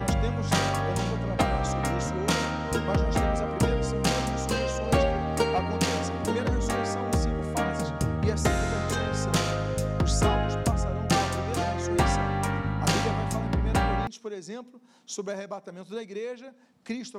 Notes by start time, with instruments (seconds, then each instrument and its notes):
Already playing: grand piano G3 A#3 C#4 D#4 F4 G4, ambient pad A#4 C#5 G5 C#6
0.08 fretless electric bass G1, grand piano F5, kick, closed hi-hat
0.51 grand piano G3 A#3 C#4 G4 D#5, snare, closed hi-hat
0.74 grand piano C#5, closed hi-hat
0.95 fretless electric bass A#1, snare, closed hi-hat
1.39 fretless electric bass C2, grand piano G2 A#3 C4 D#4 G4, ambient pad D#5 C6, kick, closed hi-hat
1.83 grand piano A#3 C4 D#4 A#4, closed hi-hat
2.05 fretless electric bass D#2
2.28 grand piano A#3 C4 D#4 A#4, snare, closed hi-hat
2.72 fretless electric bass D#2, nylon-string guitar A#3 A#4, closed hi-hat
2.95 kick
3.15 grand piano A#3 C4 D#4 G4, kick, closed hi-hat
3.60 fretless electric bass C2, nylon-string guitar A#3 A#4, kick, closed hi-hat
4.04 grand piano A#3 C4 D#4 G4, snare, closed hi-hat
4.27 closed hi-hat
4.49 nylon-string guitar C4 C5, snare, closed hi-hat
4.92 fretless electric bass D#2, grand piano A#2 A#3 C#4 D#4 G4, nylon-string guitar C#4 C#5, ambient pad C#6, kick, closed hi-hat
5.37 grand piano A#3 C#4 D#4 G4, nylon-string guitar A#3 A#4, closed hi-hat
5.58 fretless electric bass F2
5.81 grand piano A#3 C#4 D#4 G4, snare, closed hi-hat
6.24 fretless electric bass G2, nylon-string guitar A#4, closed hi-hat
6.28 nylon-string guitar A#3
6.47 kick
6.69 nylon-string guitar G3 G4, grand piano A#3 C#4 D#4 G4, closed hi-hat
7.13 fretless electric bass D#2, kick, closed hi-hat
7.57 grand piano A#3 C#4 D#4 A#4, closed hi-hat, high tom
7.79 closed hi-hat, mid tom
8.01 fretless electric bass D#2, closed hi-hat, mid tom
8.23 floor tom
8.44 fretless electric bass F1, grand piano C3 G#3 C4 D#4 F4, ambient pad C5 D#5 F5 D#6, kick, crash
8.90 grand piano G#3 C4 D#4 G#4, nylon-string guitar C4 C5, closed hi-hat
9.11 fretless electric bass G#1
9.33 grand piano G#3 C4 D#4 F4, snare, closed hi-hat
9.77 fretless electric bass G#1, closed hi-hat
10.00 kick
10.21 grand piano G#3 C4 D#4 F4, nylon-string guitar G#3 G#4, ambient pad F6, kick, closed hi-hat
10.66 fretless electric bass F1, kick, closed hi-hat
11.10 grand piano F3 C4 D#4 G4, nylon-string guitar G3 G4, snare, closed hi-hat
11.33 closed hi-hat
11.54 nylon-string guitar F3 F4, snare, closed hi-hat
11.99 fretless electric bass G1, grand piano G2 G3 A#3 C#4 G4, nylon-string guitar G3 G4, kick, closed hi-hat
12.43 grand piano G3 A#3 C#4 A#4, closed hi-hat
12.64 fretless electric bass G#1
12.87 grand piano G3 A#3 C#4 G4, snare, closed hi-hat
13.31 fretless electric bass A#1, closed hi-hat
13.53 kick
13.75 grand piano G3 A#3 C#4 G4, kick, closed hi-hat